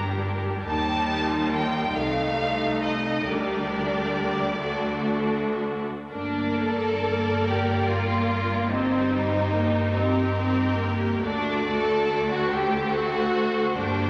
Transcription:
Already playing: G1 G2 G3 D4 G4 A#4
0.69 D#2 G3 D#4 G4 A#4 A5
1.31 F4
1.55 G5
1.96 C2 A3 D#4 A4 F5
2.83 D#5
3.26 D2 G3 D4 G4 A#4 D5
4.63 A3 D4 F#4 A4
6.10 G1 G2 A#3 D4 A#4 D5
6.59 A4
7.48 G4
7.88 F4
8.70 C4 D#4 G4 C5
9.12 G3
9.53 A#3
9.94 C4 G4 A#4
10.34 C4
10.79 A#3
11.22 D2 A3 D4 F#4 D5
11.69 A4
12.32 F#4
12.50 A3 G4 A4 C5
12.92 F#4
13.75 G1 G2 A#3 D4 G4

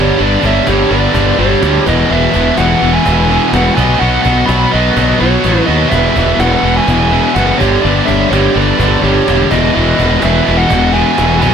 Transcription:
Already playing: G1 G2 D3 G3 D4 G4 A4
0.00 C#5
0.17 G1 G2 D3 G3 B4, cajon slap
0.23 D5
0.43 G1 G2 D3 G3 C#5 E5, cajon bass
0.66 G1 G2 D3 G3 G4 C#5, cajon slap
0.88 G1 G2 G3 B4 D5, cajon slap
0.92 G2 D3 G3
1.14 G1 G2 D3 G3, cajon bass
1.37 G1 G2 D3 G3 G4 C#5, cajon slap
1.62 D2 G2 D3 G3, cajon slap
1.86 E1 E2 B2 E3 B3 F#4 B4 D#5, cajon bass
2.10 E1 E2 B2 E3 B4 E5
2.34 E1 E2 B2 E3, cajon bass
2.57 E1 E2 B2 E3 B4 F#5, cajon slap
2.82 E1 E2 B2 E3, cajon slap
2.94 E5 G#5
3.05 E1 E2 B2 E3, cajon bass
3.30 E2 B2 E3, cajon slap
3.52 E1 E2 B2 E3 F#5, cajon slap
3.57 B4
3.75 B1 B2 F#4 C#5 D#5 G#5, cajon bass
3.79 F#3 B3
4.00 B1 B2 F#3 B3 D#5 F#5, cajon slap
4.22 B1 B2 D#5 F#5, cajon bass
4.27 F#3 B3
4.46 B1 B2 B5, cajon slap
4.51 F#3 B3 F#5
4.71 B1 B2 F#3 B3 D#5, cajon slap
4.75 B4
4.97 B1 B2 F#3 B3, cajon bass
5.19 B1 B2 F#3 B3 F#4 C#5, cajon slap
5.44 A1 B2 F#3 B3, cajon slap
5.66 D#2 B2 F#3 B4 D#5, cajon slap
5.71 B3
5.90 E1 E2 B2 E3 E5, cajon bass
5.94 B4
6.16 E1 E2 B2 E3, cajon bass
6.38 E1 E2 B2 B4 F#5, cajon slap
6.43 E3
6.62 E1 E2 B2 E3, cajon slap
6.77 E5 G#5
6.87 E1 E2 B2 E3, cajon bass
7.13 E2 B2 E3, cajon slap
7.35 F#1 E2 B2 E3 B4 F#5, cajon slap
7.58 G1 G2 D3 G3 D4 G4 A4 C#5, cajon bass
7.62 G3
7.82 G1 G2 D3 G3 B4 D5, cajon slap
8.06 G1 G2 D3 G3 C#5 E5, cajon bass
8.30 G1 G2 D3 G3 G4 C#5, cajon slap
8.55 G1 G2 D3 G3 B4 D5, cajon slap
8.79 G1 G2 D3 G3, cajon bass
9.02 G1 G2 D3 G3 G4 C#5, cajon slap
9.27 E1 G2 D3 G3, cajon slap
9.50 E1 E2 B2 E3 B3 F#4 B4 D#5, cajon bass
9.73 E1 E2 B2 E3
9.98 E1 E2 B2 E3, cajon bass
10.21 E1 E2 B2 E3 B4 E5, cajon slap
10.45 E1 E2 B2 E3, cajon slap
10.57 D#5 F#5
10.70 E1 E2 B2 E3, cajon bass
10.93 E2 B2 E3 E5 G#5, cajon slap
11.18 E1 E2 B2 E3, cajon slap
11.41 B1 B2 F#3 B3 C#5 D#5 G#5, cajon bass

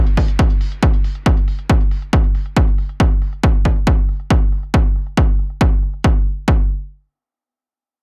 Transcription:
0.07 closed hi-hat
0.17 kick, open hi-hat
0.28 closed hi-hat
0.39 kick, closed hi-hat
0.50 closed hi-hat
0.61 open hi-hat
0.72 closed hi-hat
0.83 kick, closed hi-hat
0.93 closed hi-hat
1.04 open hi-hat
1.15 closed hi-hat
1.26 kick, closed hi-hat
1.37 closed hi-hat
1.48 open hi-hat
1.59 closed hi-hat
1.70 kick, closed hi-hat
1.80 closed hi-hat
1.91 open hi-hat
2.02 closed hi-hat
2.13 kick, closed hi-hat
2.24 closed hi-hat
2.35 open hi-hat
2.46 closed hi-hat
2.56 kick
2.67 closed hi-hat
2.78 open hi-hat
2.89 closed hi-hat
3.00 kick
3.11 closed hi-hat
3.22 open hi-hat
3.33 closed hi-hat
3.43 kick
3.54 closed hi-hat
3.65 kick
3.76 closed hi-hat
3.87 kick
3.98 closed hi-hat
4.09 open hi-hat
4.20 closed hi-hat
4.30 kick
4.52 open hi-hat
4.63 closed hi-hat
4.74 kick
4.96 open hi-hat
5.07 closed hi-hat
5.17 kick
5.39 open hi-hat
5.50 closed hi-hat
5.61 kick
5.83 open hi-hat
5.93 closed hi-hat
6.04 kick
6.48 kick

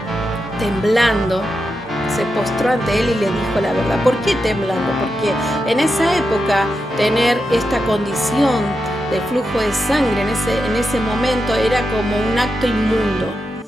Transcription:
0.06 A1 A2 C#4 E4 A4
0.28 C#4
0.50 A#1 A#2 D4 G4
0.74 E4
0.96 A1 A2 D4 A4
1.40 E2 E3 C#4 G4
1.64 A#3
1.87 D2 D3 A3 D4 F4
2.32 C2 C3 E4
2.79 G1 G2 A#3 G4 D5
3.01 C5
3.25 A1 A2 F4 A#4
3.50 A4
3.73 A#1 A#2 D#4 G4
3.98 G4
4.22 A#1 A#2 D4 F4
4.49 G4
4.72 C2 C3 A3 C4 A4
5.24 D2 D3 D#4
5.77 D2 D3 G3 D4 G4
6.32 C4
6.60 D4
6.89 C2 C3 A3 D#4 C5
7.48 A1 A2 C4 F4
7.78 A#3
8.09 D2 D3 A3 F#4 A4
8.74 G3 A4
9.09 F#3
9.43 G1 G2 G3 B3 D4 G4 B4

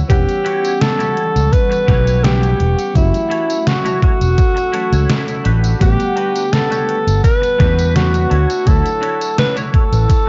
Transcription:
Already playing: D3 F#3 A3 E4 C#5 F#5
0.08 E1 E3 G3 B3 C#4 G4 F#5 C#6, kick, closed hi-hat, tambourine
0.29 closed hi-hat, tambourine
0.45 E4 F#4 G4 C#5, closed hi-hat
0.65 closed hi-hat, tambourine
0.81 A4, snare, closed hi-hat, tambourine
0.99 E4 F#4 G4 C#5, closed hi-hat, tambourine
1.17 closed hi-hat
1.36 C#2, closed hi-hat, tambourine
1.52 B4, muted clean electric guitar stroke, kick, closed hi-hat, tambourine
1.71 muted clean electric guitar stroke, closed hi-hat, tambourine
1.88 B1 E4 F#4 G4 C#5, kick, snare, closed hi-hat
2.07 closed hi-hat, tambourine
2.23 E3 G3 B3 C#4 G4, snare, closed hi-hat, tambourine
2.43 closed hi-hat, tambourine
2.60 E1, closed hi-hat
2.79 closed hi-hat, tambourine
2.94 F#1 E3 F#3 A3 C#4 E4 F#4 A4 E6, kick, closed hi-hat, tambourine
3.14 closed hi-hat, tambourine
3.30 E4 F#4 A4 C#5, closed hi-hat
3.50 closed hi-hat, tambourine
3.67 F#4, snare, closed hi-hat, tambourine
3.85 E4 F#4 A4 C#5, closed hi-hat, tambourine
4.02 F#4, kick, closed hi-hat
4.21 E1, closed hi-hat, tambourine
4.37 muted clean electric guitar stroke, kick, closed hi-hat, tambourine
4.56 muted clean electric guitar stroke, closed hi-hat, tambourine
4.73 E3 F#3 A3 C#4 E4 F#4 A4 C#5, closed hi-hat
4.92 C#2, closed hi-hat, tambourine
5.10 snare, closed hi-hat, tambourine
5.28 closed hi-hat, tambourine
5.44 A1 D4 F#4 G4 B4, closed hi-hat
5.64 closed hi-hat, tambourine
5.79 A1 D3 G3 A3 B3 G4 F#5, kick, closed hi-hat, tambourine
6.00 closed hi-hat, tambourine
6.16 D4 F#4 G4 B4, closed hi-hat
6.36 closed hi-hat, tambourine
6.53 A4, snare, closed hi-hat, tambourine
6.71 D4 F#4 G4 C#5, closed hi-hat, tambourine
6.89 closed hi-hat
7.07 G1, closed hi-hat, tambourine
7.23 B4, muted clean electric guitar stroke, kick, closed hi-hat, tambourine
7.42 muted clean electric guitar stroke, closed hi-hat, tambourine
7.59 E2 D4 F#4 G4 B4, kick, snare, closed hi-hat
7.79 closed hi-hat, tambourine
7.95 D3 A3 F#4 C#5 F#5, snare, closed hi-hat, tambourine
8.14 closed hi-hat, tambourine
8.30 D2 D4 E4 F#4 C#5 C#6 E6, closed hi-hat
8.50 closed hi-hat, tambourine
8.65 D2 D3 F#3 A3 E4 A4 C#5, kick, closed hi-hat, tambourine
8.86 closed hi-hat, tambourine
9.01 D4 E4 F#4 C#5, closed hi-hat
9.21 closed hi-hat, tambourine
9.38 B4, snare, closed hi-hat, tambourine
9.56 D4 E4 F#4 C#5, closed hi-hat, tambourine
9.74 A4, kick, closed hi-hat
9.92 A1, closed hi-hat, tambourine
10.08 muted clean electric guitar stroke, kick, closed hi-hat, tambourine

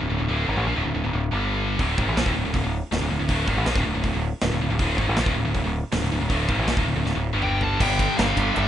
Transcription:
0.00 D1 D2 A2
0.09 D1 D2 A2
0.18 D1 D2 A2
0.28 D1 D2 A2 D3
0.47 G#1 G#2 D#3
0.57 A1 A2 E3
0.66 A#1 A#2 F3
0.75 D1 D2 A2
0.84 D1 D2 A2
0.94 D1 D2 A2
1.04 D1 D2 A2
1.13 D1 D2 A2
1.32 G1 G2 D3 G3
1.79 D1 D2 A2 D3, kick, open hi-hat
1.97 G#1 G#2 D#3, kick
2.06 A1 A2 E3
2.15 A#1 A#2 F3, snare, open hi-hat
2.24 D1 D2 A2, kick
2.35 D1 D2 A2
2.45 D1 D2 A2
2.54 D1 D2 A2, kick, open hi-hat
2.64 D1 D2 A2
2.92 D1 D2 A2, snare, open hi-hat
3.01 D1 D2 A2
3.11 D1 D2 A2
3.20 D1 D2 A2
3.29 D1 D2 A2 D3, kick, open hi-hat
3.47 G#1 G#2 D#3, kick
3.56 A1 A2 E3
3.66 A#1 A#2 F3, snare, open hi-hat
3.75 D1 D2 A2, kick, snare
3.85 D1 D2 A2
3.94 D1 D2 A2
4.03 D1 D2 A2, kick, open hi-hat
4.13 D1 D2 A2
4.41 D1 D2 A2, snare, open hi-hat
4.51 D1 D2 A2, snare
4.61 D1 D2 A2
4.70 D1 D2 A2
4.79 D1 D2 A2 D3, kick, open hi-hat
4.98 G#1 G#2 D#3, kick
5.07 A1 A2 E3
5.16 A#1 A#2 F3, snare, open hi-hat
5.26 D1 D2 A2, kick, snare
5.36 D1 D2 A2
5.45 D1 D2 A2
5.54 D1 D2 A2, kick, open hi-hat
5.64 D1 D2 A2
5.92 D1 D2 A2, snare, open hi-hat
6.02 D1 D2 A2, snare
6.12 D1 D2 A2
6.20 D1 D2 A2
6.29 D1 D2 A2 D3, kick, open hi-hat
6.48 G#1 G#2 D#3, kick
6.58 A1 A2 E3
6.67 A#1 A#2 F3, snare, open hi-hat
6.77 D1 D2 A2, kick
6.86 D1 D2 A2
6.95 D1 D2 A2
7.05 D1 D2 A2, snare
7.15 D1 D2 A2
7.33 G1 G2 D3 G3
7.42 G5, mid tom
7.61 A5, floor tom
7.80 G1 G2 D3 G3 G5, kick, crash
7.99 kick, ride
8.17 G1 G2 D3 G3 F5, snare, ride
8.36 G1 G2 D3 G3, kick, ride
8.54 G1 G2 D3 G3 E5, ride

